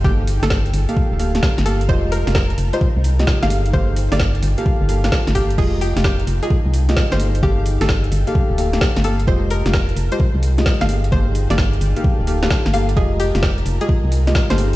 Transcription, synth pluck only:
X:1
M:4/4
L:1/16
Q:"Swing 16ths" 1/4=130
K:Gphr
V:1 name="Synth pluck"
G z2 =A z8 z2 A z | c z B z B z2 c z4 z f z2 | c z2 d z8 z2 G z | A z G z G z2 A z4 z c z2 |
G z2 =A z8 z2 A z | c z B z B z2 c z4 z f z2 | c z2 d z8 z2 f z | A z G z G z2 A z4 z c z2 |]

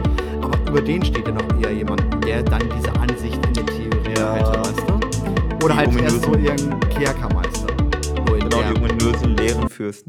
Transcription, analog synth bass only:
X:1
M:4/4
L:1/16
Q:"Swing 16ths" 1/4=124
K:Dmix
V:1 name="Analog synth bass" clef=bass
D,,8 D,, z D,,6 | D,,8 z2 D,,6 | A,,,8 A,,, z A,,,6 | A,,,8 z2 E,,,4 G,,, C,, |
D,,8 D,, z D,,6 |]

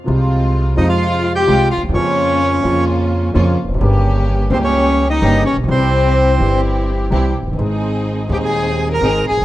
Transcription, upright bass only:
X:1
M:4/4
L:1/16
Q:1/4=127
K:Fm
V:1 name="Upright bass" clef=bass
C,,4- C,,3/2 z/2 F,,4- F,,3/2 z/2 C,,3/2 z =D,,/2 E,,/2 =E,,/2 | F,,4- F,,3/2 z/2 F,,4- F,,3/2 z/2 F,,3/2 z =E,,,/2 F,,,/2 _G,,,/2 | G,,,4- G,,,3/2 z/2 D,,4- D,,3/2 z/2 G,,,3/2 z =A,,,/2 B,,,/2 =B,,,/2 | C,,4- C,,3/2 z/2 G,,,4- G,,,3/2 z/2 C,,3/2 z F,,,/2 _G,,,/2 =G,,,/2 |
A,,,4- A,,,3/2 z/2 E,,4- E,,3/2 z/2 A,,,3/2 z G,,,/2 A,,,/2 z/2 |]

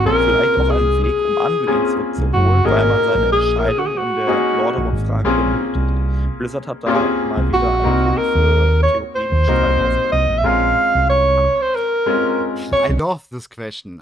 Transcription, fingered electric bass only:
X:1
M:4/4
L:1/16
Q:"Swing 16ths" 1/4=92
K:Bbm
V:1 name="Fingered electric bass" clef=bass
B,,,2 z C,,4 z6 C,, G,,,2 | A,,,2 z B,,,4 z6 B,,, A,,,2 | B,,,2 z C,,4 z6 C,, B,,,2 | C,,2 z E,,4 z2 E,, C,, C,, B,,, z C,, B,,, |
B,,,2 z C,,4 z8 C,, |]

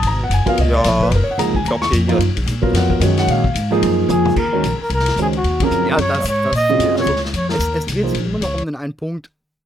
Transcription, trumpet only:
X:1
M:4/4
L:1/8
Q:"Swing" 1/4=222
K:G#dor
V:1 name="Trumpet"
z8 | z8 | z8 | z6 G2 |
[K:Ebdor] B3 B B2 A G- | G B2 B d2 d2 | e3 d2 z d B- | B2 z4 d2 |]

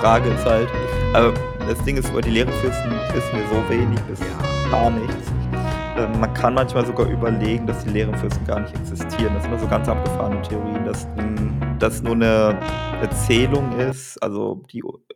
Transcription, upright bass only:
X:1
M:4/4
L:1/8
Q:"Swing" 1/4=138
K:B
V:1 name="Upright bass" clef=bass
B,,, C,, B,,, A,,, F,,,2 A,,, D,, | E,,, B,,, A,,, G,,, B,,,2 A,,,2 | F,, G,, F,, E,, C,,2 F,, A,,, | B,,,2 A,,,2 B,,,2 A,,,2 |
B,,,2 G,,, A,,, B,,,2 D,,2 | E,,2 D,,2 C,, D,, ^E,,2 | F,,2 D,,2 C,,2 A,,,2 | B,,,2 A,,,2 G,,,2 A,,,2 |]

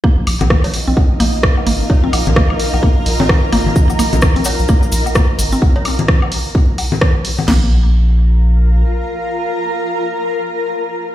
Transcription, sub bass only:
X:1
M:4/4
L:1/16
Q:"Swing 16ths" 1/4=129
K:Cphr
V:1 name="Sub bass" clef=bass
z B,,, B,,, B,,, z B,,, z B,,, z2 B,,, z3 A,,, z | z B,,, B,,, B,,, z B,,, z B,,, z2 B,,, z3 A,,, z | z B,,, B,,, B,,, z B,,, z B,,, z2 B,,, z3 A,,, z | z16 |
B,,,12 z4 | z16 |]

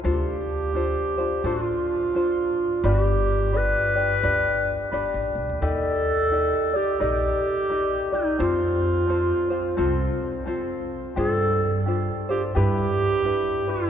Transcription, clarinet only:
X:1
M:4/4
L:1/8
Q:"Swing" 1/4=86
K:Gmix
V:1 name="Clarinet"
G4 F4 | G2 B4 z2 | A3 G G3 _E | F6 z2 |
A2 z G G3 E |]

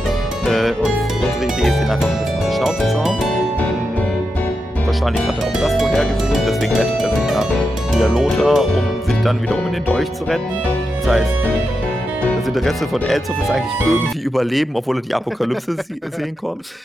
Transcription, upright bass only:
X:1
M:4/4
L:1/8
Q:"Swing" 1/4=153
K:D
V:1 name="Upright bass" clef=bass
E,,, z ^G,,, z A,,,2 B,,,2 | C,,2 E,,2 G,,2 A,,2 | B,,2 E,,2 F,,2 E,,2 | D,,2 _B,,,2 F,,,2 G,,,2 |
A,,,2 B,,,2 C,,2 B,,,2 | D,,2 E,,2 F,, z A,,2 | D,,2 E,,2 D,,2 C,,2 | B,,,2 F,,,2 A,,,2 B,,, z |
E,,2 F,,2 ^G,,2 _B,,2 |]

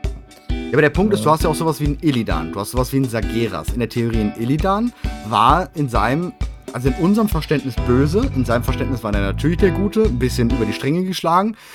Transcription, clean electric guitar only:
X:1
M:4/4
L:1/8
Q:"Swing 16ths" 1/4=66
K:Em
V:1 name="Clean electric guitar"
z [B,EG] z [B,EG] z [B,EG] z [B,EG] | z [A,DF] z [A,DF] z [A,DF] z [A,DF] | z [B,EG] z [B,EG] z [B,EG] z [B,EG] |]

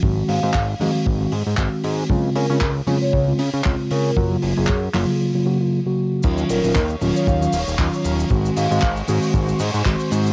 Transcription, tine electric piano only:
X:1
M:4/4
L:1/16
Q:"Swing 16ths" 1/4=116
K:Ebdor
V:1 name="Tine electric piano"
[E,A,CG]3 [E,A,CG] z2 [E,A,CG]3 [E,A,CG] z2 [E,A,CG]4 | [D,A,CF]3 [D,A,CF] z2 [D,A,CF]3 [D,A,CF] z2 [D,A,CF]4 | [D,G,B,F]3 [D,G,B,F] z2 [D,G,B,F]3 [D,G,B,F] [D,G,B,G] [D,G,B,F] z [D,G,B,G]3 | [E,G,DF]3 [E,G,DF] z2 [E,G,DF]3 [E,G,DF] z2 [E,G,DF]4 |
[E,A,CG]3 [E,A,CG] z2 [E,A,CG]3 [E,A,CG] z2 [E,A,CG]4 |]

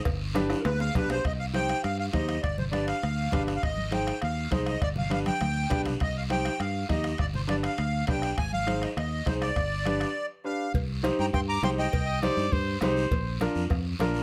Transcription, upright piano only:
X:1
M:4/4
L:1/8
Q:1/4=202
K:Gphr
V:1 name="Upright piano"
z2 [DG=B] z3 [DGB] z | z2 [EGc] z3 [EGc] z | z2 [DG=B] z3 [DGB] z | z2 [EAc] z3 [EAc] z |
z2 [DG=B] z3 [DGB] z | z2 [EGc] z3 [EGe] z | z2 [DG=B] z3 [DGB] z | z2 [EAc] z3 [EAc] z |
z2 [DG=B] z3 [DGB] z | [K:Cm] z2 [EGc] z3 [EGc] z | z2 [EGc] z3 [EGc] z | z2 [DFB] z3 [DFB] z |]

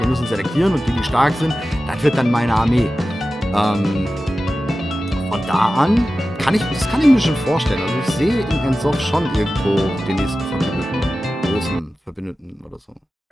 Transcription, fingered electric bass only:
X:1
M:4/4
L:1/16
Q:1/4=142
K:Dlyd
V:1 name="Fingered electric bass" clef=bass
E,,2 z G,, z B,,,3 E,,2 B,,,3 D,,2 E,, | D,,2 A,,, z D,3 E,,2 D,,3 F,,2 D,, z | F,,2 z A,, z C,,3 F,,2 C,,3 E,,2 F,, | F,,2 B,,, z F,3 F,,2 F,,3 A,,,2 B,,,2 |
B,,,3 B,,,2 B,,, z B,,2 z B,, z D,,2 B,,,2 | B,,,3 B,,,2 F,,2 A,,,3 B,,2 B,,, z A,,, z | =C,,3 C,,2 C,, z =C,2 z C, z E,,2 B,,,2 |]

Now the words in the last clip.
Wir müssen selektieren und die, die stark sind, das wird dann meine Armee. Ähm, von da an kann ich, das kann ich mir schon vorstellen. Also ich sehe in Ensoff schon irgendwo den nächsten Verbündeten, großen Verbündeten oder so.